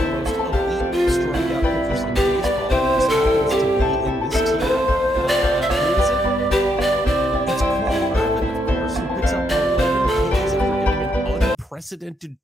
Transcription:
Already playing: nylon-string guitar A3 C4 E4, charango E4 A4 E5
0.00 nylon-string guitar E2, pan flute E4, charango C5 A5, quena E5
0.25 nylon-string guitar A3 C4 E4, charango E4 C5 E5 A5, pan flute A4, quena A5, bombo rim, bombo low
0.39 charango E4 C5 A5
0.52 nylon-string guitar F2, pan flute G4, charango A4 C5 F5, quena G5, bombo low
0.79 nylon-string guitar F3 A3 C4, charango A4 C5 F5, bombo low
0.92 pan flute F4, charango C5 F5, quena F5
1.06 nylon-string guitar C3, charango A4 C5 F5, bombo low
1.33 nylon-string guitar F3 A3 C4, pan flute E4, charango A4 C5 F5, quena E5, bombo rim, bombo low
1.49 charango C5 F5
1.62 nylon-string guitar G2, charango G4 B4 D5 G5 B5, bombo low
1.89 nylon-string guitar D3 G3 B3, charango B4 D5 G5 B5, bombo low
2.03 charango B4 D5 B5
2.16 nylon-string guitar D3, pan flute G4, charango G4 B4 D5 G5 B5, quena G5, bombo low
2.42 nylon-string guitar D3 G3 B3, charango B4 D5 G5 B5, pan flute D5, quena D6, bombo rim, bombo low
2.58 charango B4 D5 B5
2.70 nylon-string guitar C3, charango E4 G4 C5 E5 G5, pan flute C5, quena C6, bombo low
2.97 nylon-string guitar G3 C4 E4, charango E4 C5 E5 G5, bombo low
3.09 pan flute A4, charango C5 G5, quena A5
3.14 charango E4
3.24 nylon-string guitar G2, charango E4 G4 C5 E5 G5, bombo low
3.50 nylon-string guitar G3 C4 E4, charango E4 C5 E5 G5, pan flute G4, quena G5, bombo rim
3.66 charango E4 C5 G5
3.79 nylon-string guitar A2, charango E4 A4 C5 E5 A5, bombo low
4.05 nylon-string guitar A3 C4 E4, charango E4 A4 E5 A5, bombo low
4.21 charango E4 A4 A5
4.31 nylon-string guitar E2, charango E4 A4 C5 E5 A5, pan flute A4, quena A5, bombo low
4.59 nylon-string guitar A3 C4 E4, charango E4 A4 E5 A5, pan flute C5, quena C6, bombo rim, bombo low
4.75 charango E4 A4 A5
4.88 nylon-string guitar F2, charango A4 C5 F5, bombo low
5.14 nylon-string guitar A3 C4 F4, charango A4 C5 F5, bombo low
5.28 charango C5 F5, pan flute D5, quena D6
5.42 nylon-string guitar C3, charango A4 C5 F5, bombo low
5.62 pan flute E5, quena E6
5.69 nylon-string guitar A3 C4 F4, charango A4 C5 F5, pan flute D5, quena D6, bombo rim, bombo low
5.83 charango C5 F5
5.97 nylon-string guitar G2, charango G4 B4 D5 G5 B5, bombo low
6.24 nylon-string guitar G3 B3 D4, charango B4 D5 G5 B5, bombo low
6.38 charango B4 D5 B5
6.50 nylon-string guitar D3, pan flute G4, charango G4 B4 D5 G5 B5, quena G5, bombo low
6.77 nylon-string guitar G3 B3 D4, charango B4 D5 G5 B5, pan flute D5, quena D6, bombo rim, bombo low
6.92 charango B4 D5 B5
7.05 nylon-string guitar C3, charango E4 G4 C5 E5 G5, pan flute D5, quena D6, bombo low
7.32 nylon-string guitar G3 C4 E4, charango E4 C5 E5 G5, bombo low
7.47 charango E4 C5 G5, pan flute C5, quena C6
7.60 nylon-string guitar G2, charango E4 G4 C5 E5 G5, bombo low
7.87 nylon-string guitar G3 C4 E4, charango E4 C5 E5 G5, pan flute E4, quena E5, bombo rim, bombo low
8.02 charango E4 C5 G5
8.14 nylon-string guitar A2, charango E4 A4 C5 E5 A5, pan flute A4, quena A5, bombo low
8.41 nylon-string guitar A3 C4 E4, charango E4 C5 E5 A5, bombo low
8.55 charango E4 C5 A5
8.67 nylon-string guitar E2, charango E4 A4 C5 E5 A5, bombo low
8.94 nylon-string guitar A3 C4 E4, charango E4 C5 E5 A5, bombo rim, bombo low
9.09 charango E4 C5 A5
9.22 nylon-string guitar F2, charango A4 C5 F5, bombo low
9.50 nylon-string guitar A3 C4 F4, charango A4 C5 F5, pan flute D5, quena D6, bombo low
9.64 charango C5 F5
9.77 nylon-string guitar C3, charango A4 C5 F5, pan flute C5, quena C6, bombo low
10.04 nylon-string guitar A3 C4 F4, charango A4 C5 F5, pan flute A4, bombo low
10.09 quena A5
10.17 charango C5 F5, bombo low
10.31 nylon-string guitar G2, charango G4 B4 D5 G5 B5, pan flute G4, bombo low
10.36 quena G5
10.59 nylon-string guitar G3 B3 D4, charango B4 D5 G5 B5, bombo low
10.72 charango B4 D5 B5
10.86 nylon-string guitar D3, charango G4 B4 D5 G5 B5, bombo low
11.13 nylon-string guitar G3 B3 D4, charango B4 D5 G5 B5, bombo low
11.25 charango B4 D5 B5, bombo low
11.40 nylon-string guitar A2, charango E4 A4 C5 E5 A5, pan flute C5, quena C6, bombo low

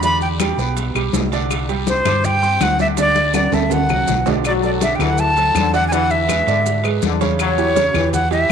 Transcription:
Already playing: fingered electric bass E2
0.03 grand piano D3 D4 D5, flute B5, high bongo, high conga, high timbale, long guiro, maracas
0.21 flute G5, high bongo, high conga, maracas
0.40 grand piano G3 G4 G5, flute G5, high bongo, high conga, high timbale, low timbale, short guiro, claves, maracas
0.58 fingered electric bass B1, grand piano B3 B4 B5, high bongo, high conga, short guiro, maracas
0.77 high bongo, high conga, high timbale, long guiro, maracas
0.95 fingered electric bass B1, grand piano G3 G4 G5, high bongo, high conga, high timbale, claves, maracas
1.13 fingered electric bass C2, high bongo, low bongo, high conga, low timbale, short guiro, maracas
1.32 grand piano D3 D4 D5, high conga, high timbale, short guiro, maracas
1.50 high bongo, high conga, high timbale, long guiro, claves, maracas
1.69 grand piano G3 G4 G5, high bongo, high conga, high timbale, maracas
1.87 flute C5, high bongo, high conga, low timbale, short guiro, maracas
2.05 fingered electric bass G2, grand piano D4 D5 D6, high bongo, high conga, low conga, high timbale, short guiro, claves, maracas
2.24 flute G5, high bongo, high conga, low conga, long guiro, maracas
2.42 grand piano C4 C5 C6, high bongo, high conga, maracas
2.61 fingered electric bass D2, flute F#5, high bongo, low bongo, high conga, high timbale, low timbale, short guiro, claves, maracas
2.79 grand piano D3 D4 D5, flute E5, high conga, short guiro, maracas
2.97 grand piano D3 D4 D5, flute D5, high bongo, high conga, high timbale, long guiro, maracas
3.15 high bongo, high conga, maracas
3.34 grand piano F#3 F#4 F#5, flute D5, high bongo, high conga, high timbale, short guiro, claves, maracas
3.52 fingered electric bass D2, grand piano A3 A4 A5, flute E5, high bongo, high conga, high timbale, short guiro, maracas
3.70 flute F#5, high bongo, low conga, high timbale, long guiro, maracas
3.89 fingered electric bass C2, grand piano F#3 F#4 F#5, high bongo, low conga, claves, maracas
4.07 fingered electric bass B1, high bongo, low bongo, low conga, low timbale, short guiro, maracas
4.26 grand piano D3 D4 D5, low conga, low timbale, short guiro, maracas
4.44 trombone section F#3, flute D5, high bongo, high conga, high timbale, long guiro, claves, maracas
4.63 grand piano F#3 F#4 A4, flute D5, high bongo, high conga, maracas
4.81 grand piano D3 D4 D5, flute E5, high bongo, high conga, high timbale, short guiro, maracas
4.95 fingered electric bass D2, flute G5
5.00 trombone section E3, grand piano F#3 F#4 A4, flute F#5, high bongo, high conga, low conga, high timbale, short guiro, claves, maracas
5.18 flute A5, high bongo, high conga, long guiro, maracas
5.37 grand piano F#3 F#4 A4, high conga, high timbale, maracas
5.55 fingered electric bass E2, trombone section D3, high bongo, low bongo, high conga, high timbale, short guiro, claves, maracas
5.73 grand piano D3 D4 D5, flute F#5, high bongo, short guiro, maracas
5.88 grand piano D3 D4, trombone section E3, flute G#5, high conga, long guiro
5.92 grand piano D5, flute F#5, high bongo, high timbale, maracas
6.10 flute E5, high bongo, high conga, maracas
6.28 grand piano G#3 G#4 B4, high bongo, high conga, high timbale, short guiro, claves, maracas
6.47 fingered electric bass G#2, grand piano D3 D4 D5, trombone section D3, high bongo, high conga, high timbale, short guiro, maracas
6.66 high bongo, high conga, long guiro, maracas
6.84 grand piano G#3 G#4 B4, high conga, high timbale, claves, maracas
7.02 fingered electric bass E2, trombone section D3, high bongo, low bongo, high conga, short guiro, maracas
7.21 grand piano C#3 C#4 C#5, high bongo, high conga, high timbale, short guiro, maracas
7.39 trombone section F#3, flute C#5, high bongo, high timbale, long guiro, claves, maracas
7.58 grand piano E3 E4 G4, high bongo, high conga, maracas
7.75 grand piano C#3 C#4 C#5, high bongo, high conga, high timbale, short guiro, maracas
7.94 fingered electric bass E2, grand piano E3 E4 G4, trombone section E3, high bongo, high conga, low conga, high timbale, short guiro, claves, maracas
8.13 flute F#5, high bongo, high conga, low conga, long guiro, maracas
8.31 grand piano E3 E4 G4, flute E5, high conga, high timbale, maracas

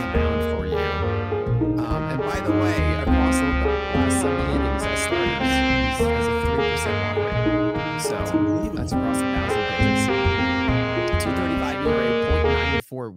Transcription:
Already playing: french horn F3
0.14 upright bass D#2, french horn G#3, felt piano A#3
0.59 upright bass D#2
0.72 french horn G3, felt piano G#4
1.02 upright bass G2, french horn F3, felt piano A#3
1.32 felt piano G#4
1.47 upright bass A#1
1.61 felt piano D#4
1.90 french horn D#3, upright bass D#3
2.19 french horn G3, felt piano G#4
2.34 upright bass G2
2.47 french horn G#3, felt piano D#4
2.78 upright bass D#2
3.06 upright bass C#2, french horn F3, felt piano C4
3.51 upright bass C#2
3.65 french horn G3, felt piano G#4
3.95 upright bass F2, felt piano C4
4.23 french horn F3, felt piano G#4
4.39 upright bass C#2
4.52 french horn G3, felt piano C#4
4.81 upright bass F2, french horn G#3
5.11 french horn A#3, felt piano F4
5.26 upright bass C#2
5.40 french horn C4, felt piano C4
5.70 upright bass C2
5.99 upright bass D#2, french horn A#3, felt piano A#3
6.43 upright bass D#2
6.58 french horn A#3, felt piano G#4
6.86 upright bass G2, french horn G#3, felt piano A#3
7.15 french horn G#3, felt piano G#4
7.32 upright bass A#1
7.46 felt piano D#4
7.74 upright bass D#3, french horn A#3
8.04 french horn G#3, felt piano G#4
8.19 upright bass G2
8.34 felt piano D#4
8.63 upright bass G2
8.78 upright bass F2
8.91 upright bass F2, french horn G3, felt piano C4
9.36 upright bass F2
9.50 french horn C4, felt piano G#4
9.79 upright bass G#2, felt piano C4
10.08 french horn A#3, felt piano G4
10.25 upright bass F2
10.38 felt piano C4
10.68 upright bass A#2, french horn G#3
10.96 felt piano F4
11.13 upright bass F2
11.25 french horn G3, felt piano C4
11.56 upright bass D#2
11.85 upright bass D#2, french horn G#3, felt piano A#3
12.30 upright bass D#2
12.44 french horn A#3, felt piano G#4
12.73 upright bass G2, felt piano A#3

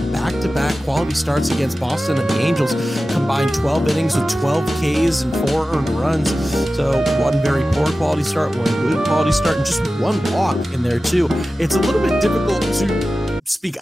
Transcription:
Already playing: tonewheel organ A#1 G#3 A#3 C4 D#4 F#4
0.16 ride
0.20 alto saxophone F#4
0.29 tonewheel organ C2, ride
0.34 alto saxophone A#4
0.55 tonewheel organ G#3 A#3 C4 D#4 G#4, ride
0.69 tonewheel organ C#2, snare, hi-hat pedal, ride
0.96 hollow-body jazz guitar D#3 A#3 C#4 G4, ride
1.10 tonewheel organ D#2, ride
1.36 tonewheel organ G3 A#3 C#4 D#4 F4, ride
1.50 tonewheel organ F2, hollow-body jazz guitar D#3 A#3 C#4 G4, snare, hi-hat pedal, ride
1.77 ride
1.90 tonewheel organ G2, alto saxophone C#5, ride
2.16 ride
2.29 tonewheel organ G#2, hollow-body jazz guitar D#3 A#3 C#4 G4, snare, hi-hat pedal, ride
2.55 tonewheel organ G#2, alto saxophone C5, ride
2.69 tonewheel organ A#2 G#3 A#3 C4 C#4 F4, alto saxophone A#4, ride
2.96 alto saxophone C#4, snare, ride
3.08 tonewheel organ G#2, alto saxophone F4, snare, hi-hat pedal, ride
3.36 alto saxophone G#4, ride
3.48 tonewheel organ D#2, alto saxophone G4, ride
3.75 tonewheel organ G3 A#3 C#4 D#4 F4, alto saxophone A#3, ride
3.88 tonewheel organ G2, alto saxophone C#4, snare, hi-hat pedal, ride
4.12 hollow-body jazz guitar F#3 C4 D#4, alto saxophone F4, ride
4.27 tonewheel organ G#2, alto saxophone F#4, ride
4.54 ride
4.66 tonewheel organ D#2, snare, hi-hat pedal, ride
4.94 alto saxophone C#4, snare, ride
5.05 tonewheel organ C2, alto saxophone C4, ride
5.32 tonewheel organ C2 G#3 A#3 C4 D#4 F#4, alto saxophone G#3, ride
5.46 tonewheel organ C#2, snare, hi-hat pedal, ride
5.73 hollow-body jazz guitar D#3 A#3 C#4 G4, ride
5.85 tonewheel organ D#2 G3 A#3 C#4 D#4 F4, ride
6.13 ride
6.26 tonewheel organ C2, hollow-body jazz guitar D#3 A#3 C#4 G4, snare, hi-hat pedal, ride
6.52 tonewheel organ G3 A#3 C#4 D#4 G4, alto saxophone A#4, ride
6.66 tonewheel organ A#1, ride
6.92 alto saxophone D#5, ride
7.05 tonewheel organ C#2, hollow-body jazz guitar D#3 A#3 C#4 G4, snare, hi-hat pedal, ride
7.33 tonewheel organ C#2, ride
7.45 tonewheel organ D#2, hollow-body jazz guitar D#3 A#3 C#4 G4, ride
7.50 alto saxophone C#5
7.72 alto saxophone A#4, snare, ride
7.85 tonewheel organ F2, snare, hi-hat pedal, ride
7.90 alto saxophone G4
8.12 ride
8.25 tonewheel organ G2, ride
8.53 alto saxophone A#4, ride
8.65 tonewheel organ G#2, hollow-body jazz guitar D#3 A#3 C#4 G4, snare, hi-hat pedal, ride
8.91 tonewheel organ G#2 G3 A#3 D4 F4 G4, ride
8.96 alto saxophone D5
9.05 tonewheel organ G2, hollow-body jazz guitar F3 A#3 D4, ride
9.32 kick, ride
9.45 tonewheel organ F2, alto saxophone C#5, snare, hi-hat pedal, ride
9.58 tonewheel organ D2
9.71 tonewheel organ A#1, alto saxophone A#4, ride
9.85 tonewheel organ G#2, alto saxophone G#4, ride
10.12 snare, ride
10.24 tonewheel organ F#2, hollow-body jazz guitar A#3 E4 G#4, snare, hi-hat pedal, ride
10.51 tonewheel organ G#3 C4 D#4 F4 G4, ride
10.64 tonewheel organ F2, ride
10.91 ride
11.03 tonewheel organ D#2, snare, hi-hat pedal, ride
11.30 hollow-body jazz guitar F3 C4 D#4 G#4, tonewheel organ G#3 C4 D#4 F4 G4, ride
11.42 tonewheel organ C#2, ride
11.70 tonewheel organ G#3 C4 D#4 F4 G4, alto saxophone G4, ride
11.82 tonewheel organ C2, hollow-body jazz guitar F3 C4 D#4 G#4, snare, hi-hat pedal, ride
11.87 alto saxophone C5
12.09 alto saxophone D#5, ride
12.22 tonewheel organ A#1 G#3 C4 D4 F4 A#4, hollow-body jazz guitar F3 G#3 D4, alto saxophone D5, ride
12.49 alto saxophone C5, ride
12.61 tonewheel organ G1, alto saxophone A#4, snare, hi-hat pedal, ride
12.88 tonewheel organ G#3 C4 D4 F4 A#4, alto saxophone A4, ride
13.01 tonewheel organ G#1, alto saxophone G#4, ride
13.28 alto saxophone A#4, ride

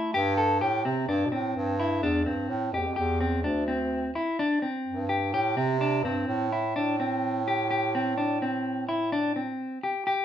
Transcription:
Already playing: bass clarinet A3, clean electric guitar E4
0.14 bass clarinet G2, clean electric guitar G4
0.38 clean electric guitar A4
0.61 bass clarinet A2, clean electric guitar G4
0.85 bass clarinet C3, clean electric guitar C4
1.08 bass clarinet G2, clean electric guitar D4
1.26 bass clarinet B2
1.32 bass clarinet A2, clean electric guitar C4
1.56 bass clarinet G2
1.80 clean electric guitar E4
2.03 bass clarinet E2, clean electric guitar D4
2.26 bass clarinet G2, clean electric guitar C4
2.49 bass clarinet A2
2.73 bass clarinet F2, clean electric guitar G4
2.79 bass clarinet E2
2.86 bass clarinet F2
2.96 bass clarinet E2, clean electric guitar G4
3.21 clean electric guitar C4
3.44 bass clarinet D2, clean electric guitar D4
3.68 clean electric guitar C4
4.15 clean electric guitar E4
4.39 clean electric guitar D4
4.62 clean electric guitar C4
4.86 bass clarinet G2
5.09 clean electric guitar G4
5.33 bass clarinet A2, clean electric guitar G4
5.57 bass clarinet C3, clean electric guitar C4
5.81 clean electric guitar D4
6.04 bass clarinet G2, clean electric guitar C4
6.27 bass clarinet A2
6.52 clean electric guitar E4
6.76 bass clarinet A2, clean electric guitar D4
7.00 clean electric guitar C4
7.48 clean electric guitar G4
7.71 clean electric guitar G4
7.95 clean electric guitar C4
8.18 clean electric guitar D4
8.42 clean electric guitar C4
8.89 clean electric guitar E4
9.12 clean electric guitar D4
9.36 clean electric guitar C4
9.83 clean electric guitar G4
10.07 clean electric guitar G4

